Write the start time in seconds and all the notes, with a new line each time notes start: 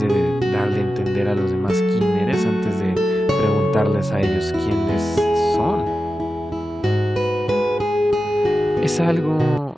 Already playing: B2 C#4
0.10 G#4
0.42 F#4
0.72 B2 C#4
1.06 F#4
1.37 C#4
1.68 F#3 A4
2.01 G#4
2.33 A3 F#4
2.66 E4
2.97 A4
3.29 C#3 C#5
3.92 F#3
4.23 E2 F#4
4.54 E4
4.71 E4
4.88 G#3 B3
5.17 G#4
5.54 E4
5.86 E2 E4
6.20 E4
6.52 E4
6.83 G#2 F#4
7.16 B4
7.48 G#3 B4
7.80 G#4
8.13 G#4
8.44 D#3 F#4
8.77 B3
9.09 F#4
9.39 B2 F#4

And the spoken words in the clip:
de darle a entender a los demás quién eres antes de preguntarles a ellos quiénes son. Es algo,